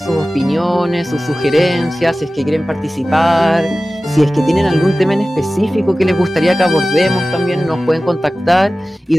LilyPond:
<<
  \new Staff \with { instrumentName = "Violin" } { \time 9/8 \key g \mixolydian \tempo 4. = 60 f''8 f''8 g''2. r8 | g''8. e''8. f''8 a''8 g''8 a''4 r8 | g''2.~ g''8 r4 | }
  \new Staff \with { instrumentName = "Grand piano" } { \time 9/8 \key g \mixolydian g'8 b8 g'8 b8 g'8 b8 g'8 b8 a'8 | c'8 g'8 a8 a'8 c'8 g'8 c'8 g'8 c'8 | g'8 b8 g'8 b8 g'8 b8 g'8 b8 a'8 | }
  \new Staff \with { instrumentName = "Cello" } { \clef bass \time 9/8 \key g \mixolydian g,16 r16 g8 r8 b,8. d16 b,8 r8 g,4 | g,16 r16 g8 r8 d8. e,16 d8 r8 g,4 | g,16 r16 g8 r8 b,8. d16 b,8 r8 g,4 | }
>>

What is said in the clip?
sus opiniones, sus sugerencias, si es que quieren participar, si es que tienen algún tema en específico que les gustaría que abordemos, también nos pueden contactar y